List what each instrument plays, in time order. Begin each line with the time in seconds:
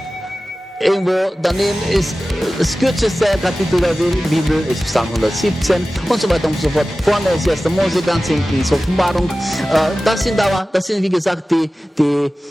Already playing: lead electric guitar F#5
1.50 picked electric bass E1, distorted electric guitar E2, kick, crash
1.73 crash
1.85 picked electric bass E1, distorted electric guitar E2
1.96 picked electric bass D2, distorted electric guitar D3, kick, crash
2.08 picked electric bass E1, distorted electric guitar E2
2.19 crash
2.30 picked electric bass E2, distorted electric guitar E3, kick
2.41 muted picked electric bass stroke, muted distorted electric guitar stroke, snare, crash
2.52 muted picked electric bass stroke, muted distorted electric guitar stroke
2.64 picked electric bass E1, distorted electric guitar E2, kick, crash
2.75 picked electric bass E1, distorted electric guitar E2
2.87 picked electric bass E1, distorted electric guitar E2, crash
2.98 picked electric bass G1, distorted electric guitar G2, kick
3.09 picked electric bass E1, distorted electric guitar E2, crash
3.20 muted distorted electric guitar stroke, muted picked electric bass stroke
3.33 picked electric bass E1, distorted electric guitar E2, kick, crash
3.56 crash
3.66 picked electric bass E1, distorted electric guitar E2
3.77 picked electric bass D2, distorted electric guitar D3, kick, crash
3.89 picked electric bass E1, distorted electric guitar E2
4.02 crash
4.12 picked electric bass E2, distorted electric guitar E3, kick
4.24 muted distorted electric guitar stroke, muted picked electric bass stroke, snare, crash
4.34 muted distorted electric guitar stroke, muted picked electric bass stroke
4.46 picked electric bass E1, distorted electric guitar E2, kick, crash
4.59 picked electric bass E1, distorted electric guitar E2
4.70 picked electric bass E1, distorted electric guitar E2, crash
4.81 picked electric bass G1, distorted electric guitar G2, kick
4.93 picked electric bass E1, distorted electric guitar E2, crash
5.05 muted picked electric bass stroke, muted distorted electric guitar stroke
5.15 picked electric bass E1, distorted electric guitar E2, kick, crash
5.39 crash
5.50 picked electric bass E1, distorted electric guitar E2
5.62 picked electric bass D2, distorted electric guitar D3, kick, crash
5.73 picked electric bass E1, distorted electric guitar E2
5.85 crash
5.96 picked electric bass E2, distorted electric guitar E3, kick
6.07 muted picked electric bass stroke, muted distorted electric guitar stroke, snare, crash
6.19 muted picked electric bass stroke, muted distorted electric guitar stroke
6.30 picked electric bass E1, distorted electric guitar E2, kick, crash
6.42 picked electric bass E1, distorted electric guitar E2
6.52 picked electric bass E1, distorted electric guitar E2, crash
6.65 picked electric bass G1, distorted electric guitar G2, kick
6.76 picked electric bass E1, distorted electric guitar E2, crash
6.88 muted picked electric bass stroke, muted distorted electric guitar stroke
6.99 picked electric bass E1, distorted electric guitar E2, kick, crash
7.22 crash
7.34 picked electric bass E1, distorted electric guitar E2
7.45 picked electric bass D2, distorted electric guitar D3, kick, crash
7.57 picked electric bass E1, distorted electric guitar E2
7.69 crash
7.80 picked electric bass E2, distorted electric guitar E3
7.92 muted picked electric bass stroke, muted distorted electric guitar stroke, snare
8.03 muted picked electric bass stroke, muted distorted electric guitar stroke
8.14 picked electric bass E1, distorted electric guitar E2, mid tom
8.25 picked electric bass D2, distorted electric guitar D3
8.38 mid tom
8.48 picked electric bass A1, distorted electric guitar A2, mid tom
8.61 floor tom
8.71 picked electric bass E1, distorted electric guitar E2, snare
8.83 picked electric bass C2, distorted electric guitar C3 G3 C4, kick, ride
9.07 distorted electric guitar C3 G3, ride
9.18 kick
9.29 picked electric bass C2, distorted electric guitar C3 G3, lead electric guitar G5, ride
9.50 picked electric bass C2, distorted electric guitar C3 G3 C4, lead electric guitar E5, ride
9.75 picked electric bass C2, distorted electric guitar C3 G3, lead electric guitar D5, snare, ride
9.96 distorted electric guitar C3 G3, lead electric guitar C5, ride
10.20 picked electric bass C2, distorted electric guitar C3 G3, lead electric guitar E5, kick, ride
10.44 picked electric bass G1, distorted electric guitar C3 G3, lead electric guitar D5, ride